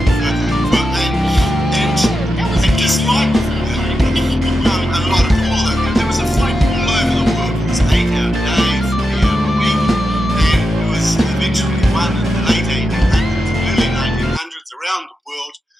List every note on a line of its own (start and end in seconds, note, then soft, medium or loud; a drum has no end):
0.05 0.70 A#1 medium
0.05 0.43 G2 medium
0.05 0.44 D3 medium
0.05 0.35 F4 medium
0.05 0.35 A4 medium
0.05 0.35 A#4 loud
0.05 0.20 A5 medium
0.05 kick loud
0.05 open hi-hat medium
0.20 0.28 G#5 medium
0.30 0.48 G5 medium
0.41 0.47 F5 medium
0.47 0.69 G2 medium
0.47 0.70 D3 medium
0.47 0.64 F4 medium
0.47 0.64 A4 medium
0.47 0.65 A#4 medium
0.47 open hi-hat medium
0.52 0.64 D5 medium
0.64 0.74 C5 medium
0.70 1.35 C2 medium
0.70 1.09 G2 medium
0.70 1.09 E3 loud
0.70 1.00 F4 medium
0.70 1.00 A4 medium
0.70 0.94 A4 medium
0.70 1.00 A#4 medium
0.70 snare loud
0.70 open hi-hat medium
0.96 2.23 G4 medium
1.12 1.35 G2 medium
1.12 1.35 E3 medium
1.12 1.30 F4 medium
1.12 1.30 A4 medium
1.12 1.30 A#4 medium
1.12 open hi-hat medium
1.35 2.01 D2 medium
1.35 1.75 G2 medium
1.35 1.75 F3 medium
1.35 1.65 F4 medium
1.35 1.65 A4 medium
1.35 1.66 A#4 loud
1.35 kick loud
1.35 open hi-hat medium
1.78 2.01 G2 medium
1.78 2.01 F3 medium
1.78 1.95 F4 medium
1.78 1.95 A4 medium
1.78 1.96 A#4 medium
1.78 open hi-hat medium
2.03 2.67 A#1 loud
2.03 2.41 G2 medium
2.03 2.41 E3 medium
2.03 2.32 F4 medium
2.03 2.32 A4 medium
2.03 2.32 A#4 loud
2.03 snare loud
2.03 open hi-hat medium
2.42 2.67 G2 medium
2.42 2.67 E3 medium
2.42 2.60 F4 loud
2.42 2.61 A4 medium
2.42 2.61 A#4 loud
2.42 open hi-hat medium
2.56 kick medium
2.67 3.32 D2 medium
2.67 3.06 D2 medium
2.67 3.07 A2 medium
2.67 2.97 E4 loud
2.67 2.97 F4 loud
2.67 2.97 C5 loud
2.67 kick loud
2.67 open hi-hat medium
3.10 3.32 D2 medium
3.10 3.33 A2 medium
3.10 3.27 E4 loud
3.10 3.27 F4 medium
3.10 3.28 A4 loud
3.10 open hi-hat medium
3.34 3.98 D1 medium
3.34 3.72 D2 loud
3.34 3.72 B2 loud
3.34 3.63 E4 medium
3.34 3.64 F4 medium
3.34 3.64 C5 loud
3.34 snare loud
3.34 open hi-hat medium
3.76 3.97 D2 medium
3.76 3.98 B2 medium
3.76 3.94 E4 loud
3.76 3.93 F4 medium
3.76 3.93 C5 loud
3.76 open hi-hat soft
3.99 4.63 E1 medium
3.99 4.37 D2 medium
3.99 4.37 C3 medium
3.99 4.29 E4 loud
3.99 4.29 F4 loud
3.99 4.30 C5 loud
3.99 kick loud
3.99 open hi-hat medium
4.41 4.63 D2 medium
4.41 4.63 C3 medium
4.41 4.58 E4 medium
4.41 4.58 F4 medium
4.41 4.58 C5 medium
4.41 open hi-hat medium
4.64 5.29 F1 loud
4.64 5.02 D2 medium
4.64 5.03 B2 medium
4.64 4.94 E4 medium
4.64 4.94 F4 medium
4.64 4.95 C5 loud
4.64 snare loud
4.64 open hi-hat medium
5.04 5.28 D2 medium
5.04 5.28 B2 medium
5.04 5.22 E4 medium
5.04 5.23 F4 medium
5.04 5.23 C5 medium
5.04 open hi-hat medium
5.11 5.31 C6 loud
5.18 kick medium
5.29 5.94 D1 medium
5.29 5.68 D2 medium
5.29 5.68 A2 medium
5.29 5.59 E4 loud
5.29 5.59 F4 medium
5.29 5.59 C5 loud
5.29 5.45 A5 loud
5.29 kick loud
5.29 open hi-hat medium
5.43 5.52 G5 medium
5.54 5.65 G5 medium
5.65 5.71 F5 medium
5.70 5.94 D2 medium
5.70 5.94 A2 medium
5.70 5.88 E4 medium
5.70 5.88 F4 medium
5.70 5.88 C5 medium
5.70 open hi-hat medium
5.77 5.87 D5 medium
5.87 5.95 C5 medium
5.94 6.59 E1 medium
5.94 6.33 D2 medium
5.94 6.33 B2 loud
5.94 6.24 E4 medium
5.94 6.24 F4 medium
5.94 6.25 C5 medium
5.94 snare loud
5.94 open hi-hat medium
5.99 6.19 A4 loud
6.20 7.46 F4 loud
6.34 6.59 D2 medium
6.34 6.59 B2 medium
6.34 6.53 E4 medium
6.34 6.54 F4 medium
6.34 6.54 C5 medium
6.34 kick medium
6.34 open hi-hat medium
6.61 7.25 F1 medium
6.61 6.99 D2 medium
6.61 6.99 C3 medium
6.61 6.90 E4 medium
6.61 6.91 F4 medium
6.61 6.91 C5 loud
6.61 kick loud
6.61 open hi-hat medium
7.02 7.24 D2 medium
7.02 7.25 C3 medium
7.02 7.20 E4 medium
7.02 7.20 F4 medium
7.02 7.20 D5 medium
7.02 open hi-hat medium
7.25 7.90 A1 loud
7.25 7.64 D2 medium
7.25 7.64 B2 medium
7.25 7.55 E4 medium
7.25 7.55 F4 medium
7.25 7.56 C5 loud
7.25 snare loud
7.25 open hi-hat medium
7.65 7.90 D2 medium
7.65 7.90 B2 medium
7.65 7.84 E4 loud
7.65 7.84 F4 medium
7.65 7.84 C5 medium
7.65 open hi-hat medium
7.80 kick medium
7.90 8.56 A#1 medium
7.90 8.29 A#2 medium
7.90 8.29 F3 loud
7.90 8.20 D4 loud
7.90 8.20 A4 loud
7.90 8.20 C5 loud
7.90 kick loud
7.90 open hi-hat medium
8.32 8.55 A#2 medium
8.32 8.55 F3 medium
8.32 8.49 D4 medium
8.32 8.50 A4 medium
8.32 8.50 C5 medium
8.32 8.49 A5 medium
8.32 open hi-hat soft
8.48 8.57 F5 loud
8.57 9.21 C2 medium
8.57 8.95 A#2 loud
8.57 8.95 G3 medium
8.57 8.86 D4 medium
8.57 8.87 A4 medium
8.57 8.86 C5 medium
8.57 8.71 D5 medium
8.57 snare loud
8.57 open hi-hat medium
8.70 8.79 A5 medium
8.81 8.92 F5 medium
8.92 8.98 D5 medium
8.98 9.20 A#2 medium
8.98 9.21 G3 medium
8.98 9.15 D4 medium
8.98 9.15 A4 medium
8.98 9.15 C5 medium
8.98 open hi-hat soft
9.04 9.16 A5 loud
9.13 9.24 F5 medium
9.22 9.86 D2 medium
9.22 9.60 A#2 medium
9.22 9.60 G#3 medium
9.22 9.51 D4 loud
9.22 9.52 A4 medium
9.22 9.52 C5 loud
9.22 9.45 D5 loud
9.22 kick loud
9.22 open hi-hat medium
9.46 10.51 D5 loud
9.64 9.86 A#2 medium
9.64 9.86 G#3 medium
9.64 9.82 D4 medium
9.64 9.82 A4 medium
9.64 9.82 C5 medium
9.64 open hi-hat medium
9.87 10.51 A#1 medium
9.87 10.25 A#2 medium
9.87 10.25 G3 medium
9.87 10.17 D4 medium
9.87 10.17 A4 medium
9.87 10.17 C5 medium
9.87 snare loud
9.87 open hi-hat medium
10.29 10.51 A#2 medium
10.29 10.51 G3 medium
10.29 10.46 D4 medium
10.29 10.46 A4 medium
10.29 10.47 C5 medium
10.29 open hi-hat medium
10.41 kick medium
10.51 11.16 A1 medium
10.51 10.90 A2 medium
10.51 10.91 E3 medium
10.51 10.81 C#4 loud
10.51 10.81 G4 loud
10.51 10.82 C5 loud
10.51 kick loud
10.51 open hi-hat medium
10.93 11.16 A2 medium
10.93 11.16 E3 medium
10.93 11.10 C#4 medium
10.93 11.10 G4 medium
10.93 11.11 C5 loud
10.93 open hi-hat medium
11.17 11.82 C#2 medium
11.17 11.56 A2 medium
11.17 11.56 F#3 loud
11.17 11.46 C#4 medium
11.17 11.47 G4 medium
11.17 11.47 C5 medium
11.17 snare loud
11.17 open hi-hat medium
11.58 11.81 A2 medium
11.58 11.82 F#3 medium
11.58 11.75 C#4 loud
11.58 11.75 G4 medium
11.58 11.76 C#5 loud
11.58 open hi-hat medium
11.82 12.46 A#1 medium
11.82 12.21 A2 medium
11.82 12.21 G3 medium
11.82 12.11 C#4 loud
11.82 12.11 G4 loud
11.82 12.12 C5 loud
11.82 kick loud
11.82 open hi-hat medium
12.23 12.46 A2 medium
12.23 12.46 G3 medium
12.23 12.40 C#4 medium
12.23 12.41 G4 medium
12.23 12.41 C#5 medium
12.23 open hi-hat medium
12.45 13.11 A1 medium
12.45 12.86 A2 medium
12.45 12.75 C#4 medium
12.45 12.76 G4 medium
12.45 12.76 C5 loud
12.45 open hi-hat medium
12.49 12.86 F#3 loud
12.49 snare loud
12.89 13.11 A2 medium
12.89 13.11 F#3 medium
12.89 13.06 C#4 medium
12.89 13.06 G4 medium
12.89 13.06 C5 medium
12.89 open hi-hat medium
12.94 13.14 A5 medium
13.02 kick medium
13.11 13.76 F1 medium
13.11 13.51 D2 medium
13.11 13.51 A2 loud
13.11 13.41 E4 loud
13.11 13.41 F4 medium
13.11 13.41 C5 medium
13.11 13.77 C6 loud
13.11 kick loud
13.11 open hi-hat medium
13.54 13.76 D2 medium
13.54 13.76 A2 medium
13.54 13.71 E4 medium
13.54 13.71 F4 medium
13.54 13.71 A4 medium
13.54 open hi-hat medium
13.77 14.38 E1 medium
13.77 14.16 D2 medium
13.77 14.16 B2 loud
13.77 14.06 E4 medium
13.77 14.07 F4 medium
13.77 14.07 C5 medium
13.77 14.00 G5 medium
13.77 snare loud
13.77 open hi-hat medium
14.02 14.22 A5 medium
14.19 14.38 D2 medium
14.19 14.38 B2 medium
14.19 14.36 E4 medium
14.19 14.37 F4 medium
14.19 14.37 C5 medium
14.19 14.38 F5 loud
14.19 open hi-hat medium